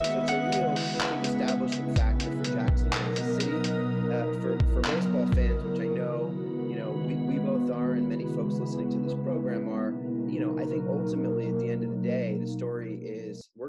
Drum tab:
HH |xxxoxxxx|xxx-xxxx|--------|--------|
CP |----x---|----x---|----x---|--------|
BD |--------|o--o----|---o--o-|--------|

HH |--------|--------|--------|
CP |--------|--------|--------|
BD |--------|--------|--------|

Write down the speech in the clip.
And so it's a real, I think, establishing factor for Jacksonville as a city. Uh, for for baseball fans, which I know you know we we both are, and many folks listening to this program are. You know, I think ultimately at the end of the day, the story is we're